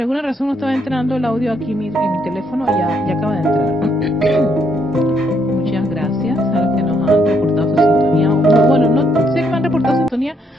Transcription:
felt piano
0.52 G#2
0.89 D#3
1.26 C4
1.60 D#4
1.95 C4 D#5 A#5
2.68 G#2 C5 G#5
2.87 C4
3.06 D#3
3.26 C4
3.44 D#4 G#4 F5
3.64 C4
3.82 D#3
4.01 C4
4.20 D#3 G#4 D#5
4.29 C#5
4.34 C4 G4 D#5
4.56 D#4
4.74 C4
4.94 C3 E4 C5
5.11 C4
5.28 G3 E4 C5
5.49 C4
5.66 G3
5.83 C4
6.02 G3
6.20 C4
6.38 G3 E5
6.55 C4 F5
6.73 G3
6.89 C4
7.07 G#2 G#4 D#5
7.26 C4
7.43 D#3
7.61 C4
7.77 D#4 G#4 F5
7.95 C4
8.13 D#3
8.30 C4
8.44 D#3 G#4 D#5
8.52 D#5 F5
8.60 G4
8.64 C4
8.83 D#4
9.00 C4
9.15 C3 G4 E5
9.34 C4
9.53 G3
9.71 C4
9.84 G5
9.89 E4 C5

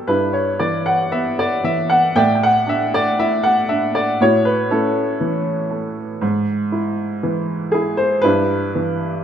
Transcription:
upright piano
Already playing: G3
0.07 G2 D4 E4 B4
0.33 C#5
0.59 E3 D5
0.86 F#5
1.12 B3 E5
1.39 D5
1.64 E3 E5
1.90 F#5
2.15 A2 D5 E5 G5
2.35 G5
2.43 F#5
2.67 D4 E5
2.94 D5
3.19 E4 E5
3.43 F#5
3.69 D4 E5
3.95 D5
4.21 A2 E4 F#4 C#5
4.45 B4
4.71 A3 C#4 E4 A4
5.21 E3
5.70 A3
6.21 G#2
6.72 E4
7.23 E3
7.72 E4 G#4
7.97 C5
8.22 G2 D4 E4 B4
8.75 E3

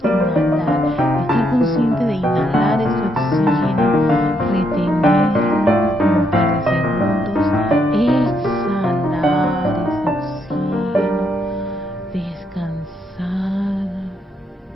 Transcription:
grand piano
0.04 G3 A#3 D5
0.20 C5
0.36 D#3 D5
0.52 D#5
0.67 D3 C4 F5
0.83 D4
0.98 C3 D#4 G5
1.14 F4
1.29 C#3 E4 A5
1.61 E3
1.75 D3
1.91 C#3 E5
2.23 B2 G5
2.38 C#3
2.54 D3 A3 F#5
2.69 C3
2.85 A#2
3.16 C3 A5
3.32 D#3
3.47 D3 A5
3.63 C3
3.78 A#2 A#3 G5
3.93 D#3
4.09 D3 F5
4.40 A#2 C4
4.71 D4
4.87 D#4
5.03 D3 D4 G5
5.19 C4
5.35 A#2 D4
5.51 D#4
5.67 A2 F4 D5
6.00 G2 D#4
6.16 D4
6.33 A2 C4 F5
6.66 C3 D#5
6.83 A#2
7.00 A2 D4
7.35 G2 D#4
7.53 A2
7.71 D3 D4 D5
8.07 C3 D#4
8.26 F4
8.44 A#2 G4
8.64 G4
8.84 C3 F4
9.04 D#4
9.23 D3 D4 F#5
9.44 C4
9.64 A2 D4
9.86 D#4
10.07 C3 D4 A5
10.50 D3 C4
10.72 A#3
10.95 G3 D4 G4 A#4 D5

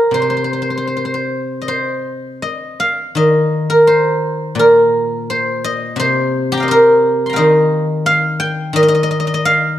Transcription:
guzheng
Already playing: A#4 C5
0.11 C3 C5
0.22 C5
0.30 C5
0.37 C5
0.44 C5
0.53 C5
0.62 C5
0.70 C5
0.77 C5
0.87 C5
0.97 C5
1.05 C5
1.14 C5
1.62 D#5
1.68 C5
2.42 D#5
2.80 F5
3.15 D#3 D#5
3.70 A#4
3.87 C5
4.55 A#2
4.59 A#4
5.30 C5
5.64 D#5
5.96 C3 C5
6.52 G4 A#5
6.57 F5 G5
6.63 D#5
6.68 A#4 C5
7.26 A#5 C6
7.33 D#5 F5 G5
7.38 D#3
8.06 F5
8.40 G5
8.73 D#3 D#5
8.83 D#5
8.88 D#5
8.95 D#5
9.03 D#5
9.11 D#5
9.20 D#5
9.27 D#5
9.34 D#5
9.45 F5

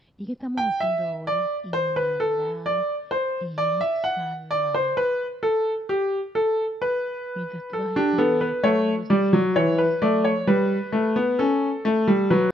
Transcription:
grand piano
0.57 G5
0.80 E5
1.27 D5
1.73 C5
1.96 B4
2.20 A4
2.66 D5
3.11 C5
3.58 D5
3.81 E5
4.04 F#5
4.51 D5
4.75 C5
4.97 B4
5.43 A4
5.89 G4
6.35 A4
6.82 B4
7.73 A4
7.96 D4 G4
8.18 B3 A4
8.41 B4
8.63 A3 C#5
9.10 G3 D5
9.33 F#3
9.56 E3 C#5
9.78 B4
10.02 A3 D5
10.24 C#5
10.47 G3 B4
10.93 A3
11.16 B3
11.39 C#4 A4
11.85 A3
12.07 G3
12.30 F#3 B4

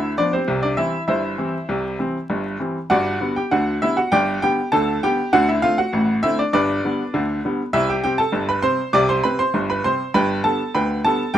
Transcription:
upright piano
Already playing: D2 D3 E4 E5
0.18 F3 B3 D4 D5
0.33 C4 G4 C5
0.48 C2 C3
0.63 D4 D5
0.77 E3 G3 C4 E4 E5
1.08 G1 G2 E4 C5 E5
1.38 E3 G3 C4
1.69 C2 C3
1.99 E3 G3 C4
2.30 G1 G2
2.60 E3 G3 C4
2.90 G1 G2 F#4 D5 F#5
3.21 D3 G3 B3
3.36 G4 G5
3.51 D2 D3 F#4 F#5
3.82 D3 G3 B3 E4 E5
3.97 F#4 F#5
4.12 G1 G2 G4 D5 G5
4.42 D3 G3 B3 G4 G5
4.72 D2 D3 A4 A5
5.03 D3 G3 B3 G4 G5
5.33 D2 D3 F#4 F#5
5.49 E4 E5
5.62 D3 A3 C4 F4 F5
5.78 F#4 F#5
5.93 A1 A2
6.23 D3 A3 C4 E4 E5
6.39 D4 D5
6.53 G1 G2 D4 B4 D5
6.85 D3 G3 B3
7.14 D2 D3
7.45 D3 G3 B3
7.73 C2 C3 E4 E5
7.90 G4 G5
8.04 C3 G3 C4 G4 G5
8.18 A4 A5
8.32 G1 G2
8.49 B4 B5
8.62 C3 G3 C4 C5 C6
8.93 C2 C3 D5 D6
9.09 C5 C6
9.23 C3 G3 C4 B4 B5
9.39 C5 C6
9.54 G1 G2
9.70 B4 B5
9.84 C3 G3 C4 C5 C6
10.14 G1 G2 B4 G5 B5
10.44 D3 G3 B3 A4 A5
10.75 D2 D3 B4 G5 B5
11.04 D3 G3 B3 A4 A5
11.34 G5

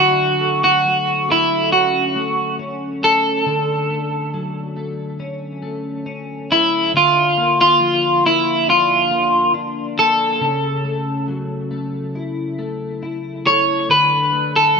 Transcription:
clean electric guitar
Already playing: D3 F#3 A3
0.00 F#4
0.41 A3
0.64 F#4
0.85 F#3
1.28 A3 E4
1.72 C#4 F#4
2.16 A3
2.59 C#4
3.02 A3 A4
3.46 D3
3.90 A3
4.34 F#3
4.77 A3
5.20 C#4
5.62 A3
6.06 C#4
6.50 A3 E4
6.94 D3 F4
7.37 A#3
7.61 F4
7.80 F3
8.24 A#3 E4
8.67 D4 F4
9.11 A#3
9.54 D4
9.97 A#3 A4
10.41 C#3
10.85 A3
11.28 F#3
11.71 A3
12.15 E4
12.59 A3
13.03 E4
13.45 A3 C#5
13.89 D3 B4
14.32 A3
14.56 A4

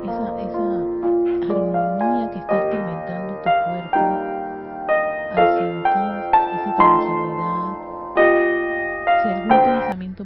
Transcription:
grand piano
Already playing: F2 D#5 C6
0.08 A#3
0.54 F4
1.03 A#2
1.50 G#3 D5
1.74 F5
2.01 F4 G#5
2.49 D#2 G4 D#5
3.46 F5
3.93 G3 A#3 D#4 G5
4.89 D#5
5.37 F2 A4 F5
5.85 G5
6.33 A5
6.78 F3 A3 D#4 C6
8.15 A#2 G4 D#5
9.07 F5
9.49 D2 C5 G5

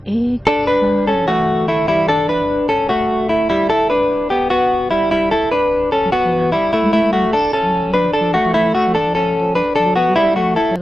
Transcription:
clean electric guitar
0.47 D4 A4
0.67 D4 B4
1.07 C#4 A4
1.28 A3 F#4
1.68 A3 E4
1.88 G3 E4
2.09 D4 A4
2.29 D4 B4
2.69 C#4 A4
2.89 A3 F#4
3.29 A3 E4
3.50 G3 E4
3.70 E4 A4
3.90 D4 B4
4.30 B3 G4
4.50 B3 F#4
4.91 G3 E4
5.11 G3 E4
5.31 E4 A4
5.51 D4 B4
5.92 C#4 A4
6.12 B3 F#4
6.52 G3 E4
6.73 A3 E4
6.93 A3 E4
7.13 A3 F#4
7.33 D4 A4
7.53 C#4 A4
7.94 D4 B4
8.13 D4 A4
8.34 A3 F#4
8.54 A3 E4
8.75 A3 F#4
8.95 D4 A4
9.15 C#4 A4
9.55 D4 B4
9.76 D4 A4
9.96 B3 F#4
10.16 G3 E4
10.36 A3 F#4
10.56 E4 A4

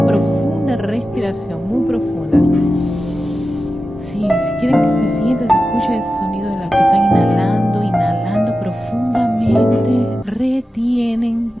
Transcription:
upright piano
Already playing: A2 E3 G3 A#3 G4 C#5
0.00 C#4
1.14 G4
1.73 E4
2.32 D2 C3 D3 F3
4.23 D#5
4.30 E5
4.69 D3 E3 A3 D4 C5 F5
5.50 A5
6.72 C#5 G5
7.11 A#2 F3 A#3 C#4 D#4 G#4
7.94 F5
8.34 D#5
9.15 F5
9.46 A2 G3
9.51 B3 C#4 E5
9.56 A4 C#5

